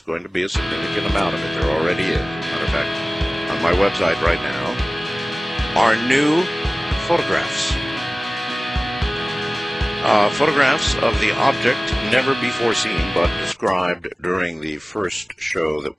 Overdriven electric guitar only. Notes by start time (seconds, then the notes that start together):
0.54 E2 B2 E3 G#3 B3 E4
2.42 E2 B2 E3 G#3 B3 E4
2.68 C#3 E3 G#3 C#4 E4
3.73 B2 F#3 B3 D#4 F#4
4.78 E2 B2 E3 G#3 B3 G#4
5.06 E3 G#3 B3 G#4
5.32 E2 B2 E3 G#3 B3 G#4
5.58 E3 G#3 B3 G#4
5.84 E3 G#3 B3 G#4
6.12 E3 G#3 B3 G#4
6.37 E2 B2 E3 G#3 B3 G#4
6.65 E3 G#3 B3 G#4
6.92 C#3 E3 G#3 C#4 E4
7.17 G#3 C#4 E4
7.42 C#3 E3 G#3 C#4 E4
7.70 G#3 C#4 E4
7.95 B2 F#3 B3 D#4 F#4
8.22 B3 D#4 F#4
8.48 B2 F#3 B3 D#4 F#4
8.74 B3 D#4 F#4
9.01 E2 B2 E3 G#3 B3 G#4
9.28 E3 G#3 B3 G#4
9.54 E2 B2 E3 G#3 B3 G#4
9.80 E3 G#3 B3 G#4
10.07 E3 G#3 B3 G#4
10.33 E3 G#3 B3 G#4
10.60 E2 B2 E3 G#3 B3 G#4
10.87 E3 G#3 B3 G#4
11.13 C#3 E3 G#3 C#4 E4
11.40 G#3 C#4 E4
11.65 C#3 E3 G#3 C#4 E4
11.92 G#3 C#4 E4
12.19 B2 F#3 B3 D#4 F#4
12.44 B3 D#4 F#4
12.71 B2 F#3 B3 D#4 F#4
12.97 B3 D#4 F#4
13.24 E2 B2 E3 G#3 B3 E4